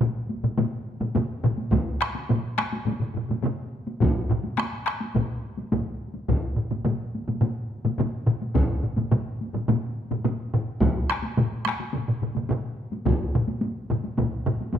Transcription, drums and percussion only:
0.01 taiko low-mid, taiko mid, taiko high
0.29 taiko high
0.44 taiko low-mid, taiko mid, taiko high
0.58 taiko low-mid, taiko mid, taiko high
1.01 taiko low-mid, taiko mid, taiko high
1.15 taiko low-mid, taiko mid, taiko high
1.44 taiko low-mid, taiko mid
1.57 taiko high
1.71 taiko, taiko low-mid, taiko mid, taiko high
2.01 taiko rim
2.15 taiko high
2.29 taiko low-mid, taiko mid, taiko high
2.58 taiko rim, taiko high
2.73 taiko high
2.85 taiko low-mid, taiko mid, taiko high
3.00 taiko low-mid, taiko mid
3.14 taiko low-mid, taiko mid
3.29 taiko low-mid, taiko mid, taiko high
3.42 taiko low-mid, taiko mid, taiko high
3.87 taiko high
4.00 taiko, taiko low-mid, taiko mid, taiko high
4.30 taiko low-mid, taiko mid
4.44 taiko high
4.58 taiko rim, taiko high
4.59 taiko rim
4.86 taiko rim
4.87 taiko rim
5.00 taiko high
5.15 taiko, taiko low-mid, taiko mid, taiko high
5.58 taiko high
5.72 taiko, taiko low-mid, taiko mid, taiko high
6.14 taiko high
6.28 taiko, taiko low-mid, taiko mid, taiko high
6.56 taiko low-mid, taiko mid
6.71 taiko low-mid, taiko mid, taiko high
6.85 taiko low-mid, taiko mid, taiko high
7.15 taiko high
7.28 taiko low-mid, taiko mid, taiko high
7.41 taiko low-mid, taiko mid, taiko high
7.85 taiko low-mid, taiko mid, taiko high
7.98 taiko low-mid, taiko mid, taiko high
8.27 taiko low-mid, taiko mid
8.42 taiko high
8.54 taiko, taiko low-mid, taiko mid, taiko high
8.83 taiko low-mid, taiko mid
8.97 taiko low-mid, taiko mid, taiko high
9.12 taiko low-mid, taiko mid, taiko high
9.41 taiko high
9.54 taiko low-mid, taiko mid, taiko high
9.68 taiko low-mid, taiko mid, taiko high
10.11 taiko low-mid, taiko mid, taiko high
10.24 taiko low-mid, taiko mid, taiko high
10.54 taiko low-mid, taiko mid
10.81 taiko, taiko low-mid, taiko mid, taiko high
11.10 taiko rim
11.22 taiko high
11.37 taiko low-mid, taiko mid, taiko high
11.65 taiko rim, taiko high
11.68 taiko rim
11.80 taiko high
11.93 taiko low-mid, taiko mid, taiko high
12.08 taiko low-mid, taiko mid
12.22 taiko low-mid, taiko mid
12.35 taiko low-mid, taiko mid, taiko high
12.49 taiko low-mid, taiko mid, taiko high
12.92 taiko high
13.05 taiko, taiko low-mid, taiko mid, taiko high
13.35 taiko low-mid, taiko mid
13.48 taiko high
13.61 taiko high
13.90 taiko low-mid, taiko mid, taiko high
14.04 taiko high
14.18 taiko, taiko low-mid, taiko mid, taiko high
14.46 taiko low-mid, taiko mid
14.61 taiko high
14.74 taiko, taiko low-mid, taiko mid, taiko high

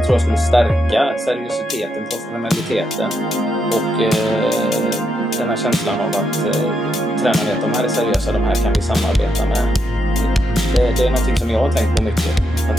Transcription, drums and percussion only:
1.70 closed hi-hat
2.11 closed hi-hat
2.51 snare, closed hi-hat
2.91 closed hi-hat
3.11 closed hi-hat
3.31 closed hi-hat
3.72 closed hi-hat
4.11 snare, closed hi-hat
4.52 closed hi-hat
4.72 closed hi-hat
4.92 closed hi-hat
5.32 closed hi-hat
5.73 snare, closed hi-hat
6.13 closed hi-hat
6.33 closed hi-hat
6.53 closed hi-hat
6.94 closed hi-hat
7.34 snare, closed hi-hat
7.74 closed hi-hat
7.94 closed hi-hat
8.14 kick, closed hi-hat
8.55 closed hi-hat
8.75 kick
8.95 snare, closed hi-hat
9.15 kick
9.35 closed hi-hat
9.55 closed hi-hat
9.75 kick, closed hi-hat
10.16 closed hi-hat
10.36 kick
10.56 snare, closed hi-hat
10.76 kick
10.96 closed hi-hat
11.16 closed hi-hat
11.37 kick, closed hi-hat
11.77 closed hi-hat
11.97 kick
12.17 snare, closed hi-hat
12.37 kick
12.57 closed hi-hat

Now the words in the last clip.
tror jag skulle stärka seriositeten, professionaliteten och eh, den här känslan av att eh, tränaren vet att de här är seriösa, de här kan vi samarbeta med. Och det, det är någonting som jag har tänkt på mycket. Att